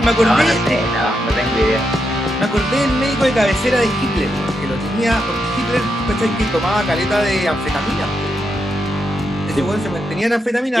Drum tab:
CC |x---x---x---x---|----------------|----------------|----------------|
RD |----------------|----------------|----------------|x---------------|
HH |----------------|o-o-o-o-o-o-o-o-|o-o-o-o---------|----------------|
SD |----o-------o-oo|----o------oo---|----o---o-------|----------------|
T1 |----------------|----------------|----------oo----|----------------|
T2 |----------------|----------------|------------o---|----------------|
FT |----------------|----------------|--------------oo|----------------|
BD |o-------o-o-----|o-o---o---o-----|o-----o-o-------|o---------------|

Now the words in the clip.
Me No, no acordé, sé, no, no tengo idea. me acordé del médico de cabecera de Hitler, weón, que lo tenía, porque Hitler, tú cachai que tomaba caleta de anfetaminas, po, weón. Ese weón se mantenía en anfetaminas.